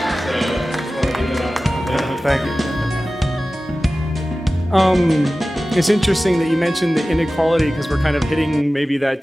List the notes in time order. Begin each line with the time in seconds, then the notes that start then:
Already playing: A#3 C4 D#4 F4 C5 F5
0.09 F2, snare, closed hi-hat, shaker
0.13 D#5
0.28 C#5
0.41 F4 C5, snare, closed hi-hat
0.56 D#3 A#3 C4 F4
0.72 C4 A#4, closed hi-hat, shaker
0.90 C#5
1.03 F4 D#5, kick, closed hi-hat
1.18 D#2 A#3 C4 F4 F5
1.34 snare, closed hi-hat, shaker
1.65 D#2 C#4 A#4, kick, closed hi-hat, shaker
1.80 F#3 C#4 F4
1.97 closed hi-hat
2.28 D#2 D#5, closed hi-hat, shaker
2.42 F#3 C#4 F4 C#5
2.59 D#4, snare, closed hi-hat
2.75 A#1
2.90 F#4, closed hi-hat, shaker
3.05 F#3 F4 C#5 D#5
3.22 C3 D#5, kick, closed hi-hat
3.38 C#5
3.53 D#4, closed hi-hat, shaker
3.69 D#2 F#3 C#4 D#4
3.84 D#2 F4, kick, closed hi-hat, shaker
4.15 D#4, snare, closed hi-hat, shaker
4.31 A#3 C4 F4
4.47 F2, kick, closed hi-hat
4.78 F4 C5, snare, shaker
4.93 D#3 A#3 C4 F4, snare
5.09 C4, snare, shaker
5.25 D#5, snare
5.40 G#4 F5, snare, shaker
5.55 D#2 A#3 C4 F#4 G#4, snare
5.72 snare, shaker
5.87 snare
6.03 D#2 F#4 A#4, kick, crash
6.34 F#3 C#4 F4, closed hi-hat
6.50 C5
6.65 F#4 C#5, closed hi-hat
6.97 F#3 C#4 G#4 A#4, snare, closed hi-hat
7.12 D#2
7.28 D#4 C5, snare, closed hi-hat
7.59 A#1 F#3 C#4 D#4 F4, kick, closed hi-hat
7.77 C#5
7.90 C#2, closed hi-hat
8.22 F#2 A#3 C#4 F4 F#4 A#4, kick, closed hi-hat
8.53 D#4, closed hi-hat